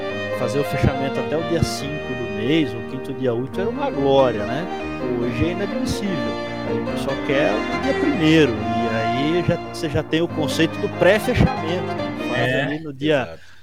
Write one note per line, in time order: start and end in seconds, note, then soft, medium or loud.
0.00 0.14 A#2 medium
0.00 0.14 D4 soft
0.00 0.13 G4 medium
0.00 0.14 G4 soft
0.00 0.14 D5 soft
0.00 0.11 D5 medium
0.09 0.31 G#2 medium
0.09 0.91 G#3 medium
0.09 0.97 C5 medium
0.09 0.30 D#5 medium
0.30 0.70 D#4 soft
0.30 0.71 G#4 soft
0.30 0.44 C5 medium
0.30 0.71 C5 soft
0.42 0.51 D5 medium
0.52 0.66 D#5 medium
0.65 0.87 F5 medium
0.75 0.94 D#4 soft
0.75 0.94 G#4 soft
0.75 0.94 C5 medium
0.85 0.95 G5 medium
0.93 1.16 A#2 medium
0.93 1.34 G3 medium
0.93 1.37 A#4 medium
0.93 1.14 F5 medium
1.15 1.35 D#4 soft
1.15 1.35 G4 soft
1.15 1.35 A#4 soft
1.15 1.23 D#5 medium
1.36 1.58 A#2 medium
1.36 1.77 G#3 medium
1.36 1.80 F4 medium
1.36 1.58 D5 medium
1.58 1.78 F4 soft
1.58 1.78 G#4 soft
1.58 1.78 A#4 soft
1.58 1.79 F5 medium
1.79 2.01 D#2 soft
1.79 3.29 G3 soft
1.79 3.29 G4 medium
1.79 3.28 D#5 medium
2.01 2.41 D#4 soft
2.01 2.41 G4 soft
2.01 2.42 A#4 soft
2.45 2.65 D#4 soft
2.45 2.65 G4 soft
2.45 2.65 A#4 soft
2.67 2.88 A#2 soft
2.89 3.28 D#4 soft
2.89 3.28 G4 soft
2.89 3.28 A#4 soft
3.31 3.51 D#4 soft
3.31 3.51 G4 soft
3.31 3.51 A#4 soft
3.52 3.73 D#2 soft
3.52 3.73 D#3 soft
3.52 3.72 A#3 medium
3.52 3.75 A#4 medium
3.52 3.71 A#4 medium
3.72 3.94 C4 medium
3.72 3.93 D#4 soft
3.72 3.94 G4 soft
3.72 3.94 A#4 soft
3.72 3.96 C5 medium
3.72 3.94 C5 medium
3.94 4.16 D#2 soft
3.94 4.17 D#3 soft
3.94 4.03 D4 medium
3.94 4.14 D5 medium
3.94 4.03 D5 medium
4.15 4.37 D#4 medium
4.15 4.36 D#4 soft
4.15 4.36 G4 soft
4.15 4.37 A#4 soft
4.15 4.36 D#5 medium
4.15 4.37 D#5 medium
4.36 4.59 D#2 soft
4.36 4.59 D#3 soft
4.36 4.48 D#4 medium
4.36 4.49 D#5 medium
4.36 4.48 D#5 medium
4.47 4.58 F4 medium
4.47 4.68 F5 medium
4.47 4.56 F5 medium
4.60 4.78 D#4 soft
4.60 4.78 G4 soft
4.60 4.79 A#4 soft
4.68 4.80 G4 medium
4.68 4.82 G5 medium
4.68 4.74 G5 medium
4.80 5.01 D#2 soft
4.80 5.00 D#3 soft
4.80 5.02 D#4 medium
4.80 5.00 D#5 medium
4.80 4.88 D#5 medium
5.00 5.23 C4 medium
5.00 5.20 D#4 soft
5.00 5.20 G4 soft
5.00 5.20 A#4 soft
5.00 5.09 C5 medium
5.00 5.23 C5 medium
5.21 5.42 A#1 medium
5.21 5.42 A#2 medium
5.21 5.32 D4 medium
5.21 5.34 D5 medium
5.21 5.30 D5 medium
5.30 5.41 D#4 medium
5.30 5.52 D#5 medium
5.30 5.55 D#5 medium
5.43 5.61 F4 soft
5.43 5.62 A#4 soft
5.50 5.61 F4 medium
5.50 5.62 F5 medium
5.50 5.64 F5 medium
5.60 5.83 A#1 medium
5.60 5.83 A#2 medium
5.60 5.74 D4 medium
5.60 5.73 D5 medium
5.64 5.68 D5 medium
5.72 5.94 C4 medium
5.72 5.92 C5 medium
5.72 5.82 C5 medium
5.86 6.04 F4 soft
5.86 6.04 A#4 medium
5.92 6.06 A#3 medium
5.92 5.97 A#4 medium
5.92 5.98 A#4 medium
6.03 6.25 A#1 medium
6.03 6.25 A#2 medium
6.03 6.69 D4 medium
6.03 6.65 D5 medium
6.03 6.66 D5 medium
6.26 6.44 F4 medium
6.26 6.45 A#4 medium
6.46 6.67 A#1 medium
6.46 6.67 A#2 medium
6.67 6.87 A#3 medium
6.67 6.86 F4 medium
6.67 6.86 A#4 medium
6.67 6.75 A#4 medium
6.67 6.76 A#4 medium
6.86 7.09 C2 medium
6.86 7.09 C3 medium
6.86 6.96 C4 loud
6.86 6.94 C5 medium
6.86 6.98 C5 medium
7.08 7.28 C4 medium
7.08 7.31 D4 medium
7.08 7.28 D#4 medium
7.08 7.29 G4 medium
7.08 7.16 D5 medium
7.08 7.19 D5 medium
7.29 7.50 C2 medium
7.29 7.50 C3 medium
7.29 7.53 D#4 loud
7.29 7.53 D#5 medium
7.50 7.69 C4 medium
7.50 7.70 D#4 medium
7.50 7.71 F4 loud
7.50 7.70 G4 medium
7.50 7.71 F5 medium
7.72 7.93 F1 medium
7.72 7.93 F2 medium
7.72 7.76 F4 loud
7.72 7.76 F5 medium
7.83 8.06 G4 loud
7.83 7.91 G5 medium
7.83 8.02 G5 medium
7.93 8.12 C4 medium
7.93 8.12 F4 medium
7.93 8.12 A4 medium
8.02 8.14 F4 medium
8.02 8.15 F5 medium
8.14 8.35 F1 medium
8.14 8.35 F2 medium
8.14 8.50 D#4 medium
8.14 8.47 D#5 medium
8.14 8.46 D#5 medium
8.35 8.55 C4 soft
8.35 8.55 F4 soft
8.35 8.55 A4 medium
8.46 8.57 D4 medium
8.46 8.59 D5 medium
8.46 8.51 D5 medium
8.57 8.79 A#1 soft
8.57 8.78 A#2 medium
8.57 9.85 F4 medium
8.57 9.84 F5 medium
8.57 9.87 F5 medium
8.79 8.98 D#4 soft
8.79 8.98 F4 soft
8.79 8.99 A#4 medium
9.00 9.21 A#1 medium
9.00 9.21 A#2 soft
9.21 9.41 D#4 soft
9.21 9.41 F4 soft
9.21 9.41 A#4 soft
9.43 9.64 A#1 soft
9.43 9.64 A#2 medium
9.64 9.84 D4 soft
9.64 9.85 F4 soft
9.64 9.85 A#4 soft
9.87 10.08 A#1 soft
9.87 10.08 A#2 soft
10.09 10.28 D4 soft
10.09 10.28 F4 soft
10.09 10.28 A#4 soft
10.29 10.50 G#1 medium
10.29 10.50 G#2 medium
10.29 10.52 C4 medium
10.29 10.52 C5 medium
10.29 10.50 C5 medium
10.50 10.72 D4 medium
10.50 10.70 D#4 soft
10.50 10.70 G#4 soft
10.50 10.71 C5 soft
10.50 10.71 D5 medium
10.50 10.72 D5 medium
10.70 10.92 G#1 medium
10.70 10.92 G#2 soft
10.70 10.92 D#4 medium
10.70 10.92 D#5 medium
10.70 10.80 D#5 medium
10.92 11.12 D#4 soft
10.92 11.14 F4 medium
10.92 11.12 G#4 soft
10.92 11.12 C5 soft
10.92 11.13 F5 medium
10.92 11.14 F5 medium
11.14 11.35 G#1 medium
11.14 11.35 G#2 medium
11.14 11.27 F4 medium
11.14 11.18 F5 medium
11.14 11.19 F5 medium
11.23 11.47 G4 medium
11.23 11.31 G5 medium
11.23 11.33 G5 medium
11.36 11.55 F4 soft
11.36 11.55 G#4 soft
11.36 11.55 C5 soft
11.46 11.54 G#4 medium
11.46 11.50 G#5 medium
11.46 11.59 G#5 medium
11.55 11.77 G#1 medium
11.55 11.76 G#2 soft
11.55 11.69 F4 medium
11.55 11.61 F5 medium
11.55 11.67 F5 medium
11.68 11.90 G4 medium
11.68 11.76 G5 medium
11.78 11.97 F4 soft
11.78 11.97 G#4 soft
11.78 11.97 C5 medium
11.87 12.00 F4 medium
11.87 11.92 F5 medium
11.87 11.93 F5 medium
11.98 12.18 A#1 medium
11.98 12.18 A#2 medium
11.98 12.18 D4 medium
11.98 12.06 D5 medium
11.98 12.07 D5 medium
12.17 12.40 D#4 medium
12.17 12.38 F4 medium
12.17 12.39 A#4 medium
12.17 12.42 D#5 medium
12.17 12.28 D#5 medium
12.40 12.46 A#1 medium
12.40 12.46 A#2 medium
12.40 12.46 F4 loud
12.40 12.46 F5 medium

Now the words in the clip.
Fazer o fechamento até o dia 5 do mês, o quinto dia útil, era uma glória, né? Hoje é inadmissível. Aí o pessoal quer no dia primeiro, e aí já, você já tem o conceito do pré-fechamento, que faz É, ali no dia Exato.